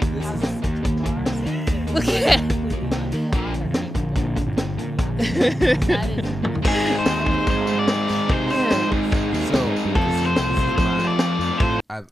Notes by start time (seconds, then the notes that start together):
0.00 D#2 D#3 A#3, kick, closed hi-hat
0.20 D#3 A#3, closed hi-hat
0.34 A#1
0.42 D#3 A#3, snare, closed hi-hat
0.63 D#2 D#3 A#3, kick, closed hi-hat
0.84 D#2 D#3 A#3, kick, closed hi-hat
0.96 snare
1.04 D#3 A#3, kick, closed hi-hat
1.17 C2
1.26 D#3 A#3, snare, closed hi-hat
1.46 D#3 A#3, closed hi-hat
1.67 D#2 D#3 A#3, kick, closed hi-hat
1.87 D#3 A#3, closed hi-hat
1.99 A#1
2.07 D#3 A#3, snare, closed hi-hat
2.28 D#2 D#3 A#3, kick, closed hi-hat
2.50 D#2 D#3 A#3, kick, closed hi-hat
2.70 D#3 A#3, kick, closed hi-hat
2.82 C2
2.91 D#3 A#3, snare, closed hi-hat
3.12 D#3 A#3, closed hi-hat
3.32 A#1 A#2 D3 A#3, kick, closed hi-hat
3.54 A#2 D3, closed hi-hat
3.64 F2
3.74 A#2 D3, snare, closed hi-hat
3.95 A#1 A#2 D3, kick, closed hi-hat
4.16 A#1 A#2 D3, kick, closed hi-hat
4.36 A#2 D3, kick, closed hi-hat
4.47 G1
4.57 A#2 D3, snare, closed hi-hat
4.78 A#2 D3, closed hi-hat
4.98 A#1 A#2 D3, kick, closed hi-hat
5.20 A#2 D3, closed hi-hat
5.30 F2
5.41 A#2 D3, snare, closed hi-hat
5.60 A#1 A#2 D3, kick, closed hi-hat
5.81 A#1 A#2 D3, kick, closed hi-hat
5.92 snare
6.02 A#2 D3, kick, closed hi-hat
6.13 G1
6.23 A#2 D3, snare
6.43 A#2 D3, mid tom
6.55 floor tom
6.63 G#2 D#3 G#3 C4 D#4 G#4, kick, crash, tambourine
6.67 G#4
6.86 tambourine
6.99 C5
7.06 D#2, snare, tambourine, crash
7.25 D#2 G#2 D#3 G#3 C4 D#4 G#4, kick, tambourine
7.47 G#2 C5, kick, tambourine, crash
7.67 G#3 C4 D#4 G#4, tambourine
7.79 D5
7.87 G#2 D#3 G#3 C4 D#4 G#4, snare, tambourine, crash
8.09 G#2, tambourine
8.28 G#2 C3 D#3 G#3 C4 D#4 G#4 C5, kick, tambourine, crash
8.50 C5, tambourine
8.71 G#2, snare, tambourine, crash
8.92 G#2 D#3 G#3 C4 D#4 G#4, kick, tambourine
9.12 G#2, kick, tambourine, crash
9.33 D#2 G#3 C4 D#4 G#4, snare, tambourine
9.54 D#2 G#2 D#3 G#3 C4 D#4 G#4, snare, tambourine, crash
9.65 G#2
9.76 tambourine
9.85 G2
9.94 F2 F3 A3 C4 F4 A4, kick, tambourine, crash
9.99 A4
10.17 tambourine
10.26 C5
10.36 C2, snare, tambourine, crash
10.57 C2 F3 A3 C4 F4, kick, tambourine
10.76 F3 C5, kick, tambourine, crash
10.98 F3 C4 F4 A4, snare, tambourine
11.07 D5
11.18 F3 A3 C4 F4 A4, snare, tambourine, crash
11.39 F2, tambourine
11.58 A2 F3 A3 C4 F4 C5, kick, crash
11.62 F4 A4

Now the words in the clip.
this That is was such a bar saying people who are completely unflawed are capable of complete mediocrity. that is so important. yeah, so this is this is my I've